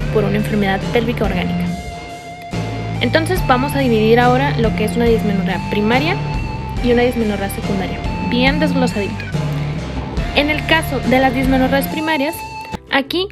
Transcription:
Already playing: D1 D2 C5
0.39 open hi-hat
0.81 D5, snare, open hi-hat
1.24 F1 F2 F5, kick, open hi-hat
1.66 open hi-hat
1.90 snare
2.09 open hi-hat
2.51 A1 A2 F5, snare, open hi-hat
2.94 G5, open hi-hat
3.36 D1 D2 A5, kick, open hi-hat
3.79 G5, open hi-hat
4.21 snare, open hi-hat
4.63 F1 F2 F5, kick, open hi-hat
5.06 F1 F2 F5, kick, open hi-hat
5.48 G1 G2 A5, open hi-hat
5.90 D1 D2, snare, open hi-hat
6.34 C2 C3, kick, open hi-hat
6.76 D1 D2 G5, kick, open hi-hat
7.20 open hi-hat
7.62 F5, snare, open hi-hat
8.04 F1 F2 A5, kick, open hi-hat
8.47 F1 F2, kick, open hi-hat
8.89 G1 G2, open hi-hat
9.32 D1 D2, snare, open hi-hat
9.74 C2 C3, snare
9.96 floor tom
10.17 D1 D2 F5, kick, open hi-hat
10.61 open hi-hat
11.03 snare, open hi-hat
11.44 F1 F2, kick, open hi-hat
11.86 open hi-hat
11.91 A5
12.29 open hi-hat
12.72 open hi-hat

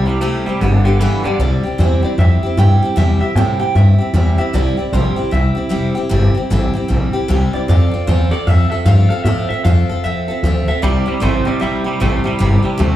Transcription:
Already playing: C2
0.06 C3 G3 C4 E4 G4
0.21 C3 G3 A3 C4 E4 G4
0.45 C3 G3 C4 E4 G4, muted upright bass stroke
0.60 G1 G2 D3 G3 B3 D4 G4
0.84 G2 D3 G3 B3 D4 G4
0.99 G2 D3 E3 G3 B3 D4 G4
1.23 G2 D3 G3 B3 D4 G4 D5, muted upright bass stroke
1.39 C2 C3 G3 C4 E4 G4 D5
1.63 C4 E4 G4, muted upright bass stroke
1.78 E2 C3 G3 C4 E4 G4 C5
2.03 C4 E4 G4 D5, muted upright bass stroke
2.18 F2 G3 C4 E4 G4 E5
2.42 C4 E4 G4, muted upright bass stroke
2.57 G2 C3 G3 C4 E4 G4 G5
2.81 E4 G4, muted upright bass stroke
2.85 C4
2.96 E2 C3 G3 C4 E4 G4 E5
3.20 C4 E4 G4 E5, muted upright bass stroke
3.35 A2 C3 G3 C4 E4 G4 G5
3.59 C4 E4 G4 G5, muted upright bass stroke
3.75 G2 G3 C4 E4 G4 E5
3.98 C4 E4 G4, muted upright bass stroke
4.13 E2 C3 G3 C4 E4 G4
4.38 C4 E4 G4 E5, muted upright bass stroke
4.53 C2 C3 G3 C4 E4 G4 D5
4.77 C4 E4 G4, muted upright bass stroke
4.92 A#1 C3 G3 C4 E4 G4 C5
5.16 C4 E4 G4, muted upright bass stroke
5.31 C2 G3 C4 E4 G4 E5
5.55 C4 E4 G4, muted upright bass stroke
5.69 F1 C3 G3 C4 E4 G4
5.95 C4 E4 G4
6.09 G1 C3 G3 C4 E4 G4
6.35 C4 E4 G4, muted upright bass stroke
6.50 A1 C3 G3 C4 E4 G4
6.73 C4 E4 G4, muted upright bass stroke
6.88 A#1 G3 C4 E4 G4
7.13 C4 E4 G4, muted upright bass stroke
7.28 C2 C3 G3 C4 E4 G4
7.53 C4 E4 G4 D5, muted upright bass stroke
7.68 F2 F3 C4 F4 A4 D5
7.91 C4 F4 A4, muted upright bass stroke
8.07 E2 F3 C4 F4 A4 C5
8.31 C4 F4 A4 D5, muted upright bass stroke
8.47 F2 F3 C4 F4 A4 E5
8.70 F4 A4 E5, muted upright bass stroke
8.74 C4
8.85 G2 F3 C4 F4 A4 F5
9.09 C4 F4 A4 F5, muted upright bass stroke
9.24 A2 F3 C4 F4 A4 E5
9.49 F4 A4 E5, muted upright bass stroke
9.54 C4
9.64 F2 F3 C4 F4 A4 F5
9.89 C4 F4 A4, muted upright bass stroke
10.04 E2 F3 C4 F4 A4 E5
10.28 C4 F4 A4, muted upright bass stroke
10.43 D2 F3 C4 F4 A4
10.68 C4 F4 A4 E5, muted upright bass stroke
10.82 C2 C3 G3 C4 E4 G4 D5
11.06 C3 G3 C4 E4 G4, muted upright bass stroke
11.20 A1 C3 G3 A3 C4 E4 G4 C5
11.45 C3 G3 C4 E4 G4 D5, muted upright bass stroke
11.60 A#1 C3 G3 C4 E4 G4 E5
11.84 C3 G3 C4 E4 G4, muted upright bass stroke
12.00 A1 C3 G3 A3 C4 E4 G4
12.24 C3 G3 C4 E4 G4, muted upright bass stroke
12.39 G1 C3 G3 C4 E4 G4
12.63 C3 G3 C4 E4 G4, muted upright bass stroke
12.78 D2 C3 G3 A3 C4 E4 G4

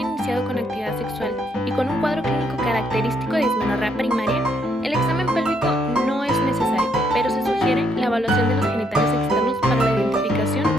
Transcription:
0.03 A5
0.18 G2 G5
0.36 B4
0.53 G3 B3 C5
0.70 G5
0.86 D2 B4
1.04 G5
1.22 G3 B3 B4
1.38 G5
1.54 G2 B4
1.71 G5
1.89 A1 A2 A5
2.07 G5
2.24 C2 C3 G4 B4 G5
2.41 G5
2.58 B1 B2 B4 B5
2.74 G5
2.90 C2 C3 A4 A5
3.26 A3 C4 E4
3.42 B4 B5
3.61 C2 C3
3.94 A3 C4 E4
4.11 C5 C6
4.27 C2 C3 D5 D6
4.45 C5 C6
4.62 A3 C4 E4
4.94 C2 C3 B4 B5
5.28 A3 C4 E4 C5 C6
5.45 E5 E6
5.62 D2 D3 D5 D6
5.96 A3 C4 F#4 C5 C6
6.28 A1 A2 B4 B5
6.60 A3 C4 F#4 A4 A5
6.78 C5 C6
6.94 D2 D3 B4 B5
7.11 A4 A5
7.27 A3 C4 F#4
7.45 G4 G5
7.61 A1 A2 F#4 F#5
7.95 A3 C4 F#4
8.28 G1 G2 F#5 F#6
8.62 G3 B3 G4 E5 E6
8.95 D2 D3 D5 D6
9.30 G3 B3 G4 B4 B5
9.63 C2 C3 C5 C6
9.80 E5 E6
9.96 G3 C4 G4
10.14 D5 D6
10.29 G1 G2
10.64 D#2 D#3 C5 C6

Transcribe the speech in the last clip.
iniciado con actividad sexual y con un cuadro clínico característico de dismenorrea primaria, el examen pélvico no es necesario, pero se sugiere la evaluación de los genitales externos para la identificación